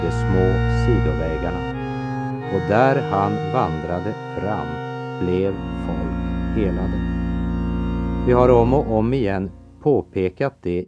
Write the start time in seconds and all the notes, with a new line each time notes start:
Already playing: A#1 A#2 A#4 F#5 A#5
1.11 C3
1.73 G#4 G#5
2.40 D#3 A#4 F#5 A#5
3.83 C3
5.42 A#1 F2 F3 A#3 C#4 F4 A#5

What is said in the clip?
de små sidovägarna. Och där han vandrade fram blev folk helade. Vi har om och om igen påpekat det